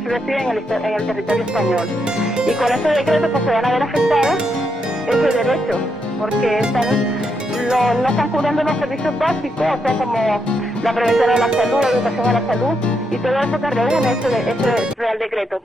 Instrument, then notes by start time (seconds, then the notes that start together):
steel-string acoustic guitar
0.09 F3 C4 D#4 A4
0.39 F3 C4 D#4 A4
0.68 F3 C4 D#4 A4
0.99 F3 C4 D#4 A4
1.27 A#2 F3 G#3 C#4 F4 A#4
1.48 C5
1.57 A#2 F3 G#3 C#4 F4 A#4
1.78 C#5
1.88 A#2 F3 G#3 C#4 F4 A#4
2.07 F5
2.16 A#2 F3 G#3 C#4 F4 A#4
2.36 C5
2.46 F3 B3 D#4 G#4 C#5
2.67 D#5
2.75 F3 B3 D#4 G#4
2.95 B4
3.06 A#2 F3 G#3 D4 F4 A#4
3.34 A#2 F3 G#3 D4 F4 A#4
3.64 D#3 F#3 C#4 D#4 A#4
3.95 D#3 F#3 C#4 D#4 A#4
4.23 D#3 F#3 C#4 D#4 A#4 F#5
4.39 F5
4.53 D#3 F#3 C#4 D#4 A#4
4.83 G#2 D#3 F#3 C4 D#4 G#4 D#5
5.12 G#2 D#3 F#3 C4 D#4 G#4 A#4
5.31 C5
5.43 G#2 D#3 F#3 C4 D#4 G#4
5.72 G#2 D#3 F#3 C4 D#4 G#4
6.02 C#3 G#3 C4 F4 G#4
6.31 C#3 G#3 C4 F4 G#4
6.60 C#3 G#3 C4 F4 G#4 F5
6.82 D#5
6.90 C#3 G#3 C4 F4 G#4
7.19 F3 B3 D#4 G#4
7.23 F5
7.40 C#5
7.48 F3 B3 D#4 G#4
7.53 D#5
7.70 F5
7.79 A#2 F3 G#3 D4 F4 A#4
8.08 A#2 F3 G#3 D4 F4 A#4
8.37 D#3 F#3 C#4 D#4 A#4
8.67 D#3 F#3 C#4 D#4 A#4
8.98 D#3 F#3 C#4 D#4 A#4
9.27 D#3 F#3 C#4 D#4 A#4
9.57 G#2 D#3 F#3 B3 D#4 G#4
9.87 G#2 D#3 F#3 B3 D#4 G#4
10.15 C#3 G#3 B3 F4 G#4
10.46 C#3 G#3 B3 F4 G#4
10.75 F#3 A#3 D#4 F#4
11.04 F#3 A#3 D#4 F#4 A#4
11.33 F#3 A#3 D#4 F#4 F#5
11.53 D#5
11.63 F#3 A#3 D#4 F#4
11.82 D5
11.92 A#2 F3 G#3 D4 F4 A#4
12.24 A#2 F3 G#3 D4 F4 A#4
12.52 A#2 F3 G#3 D4 F4 A#4
12.82 A#2 F3 G#3 D4 F4 A#4
13.11 A#2 F3 G#3 C#4 F4 A#4
13.42 A#2 F3 G#3 C#4 F4 A#4
13.71 A#2 F3 G#3 C#4 F4 A#4
13.90 C5
14.00 A#2 F3 G#3 C#4 F4 A#4 D#5
14.21 C5
14.30 G2 C#3 F3 A#3 F4 G4 C#5
14.51 F4
14.58 G2 C#3 F3 A#3 F4 G4
14.63 A#4
14.77 C#5
14.90 C3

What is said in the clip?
se residen en el, en el territorio español. Y con este decreto pues se van a ver afectados ese derecho, porque están lo, no están cubriendo los servicios básicos, o sea, como la prevención a la salud, educación a la salud y todo eso que reúne ese, ese Real Decreto.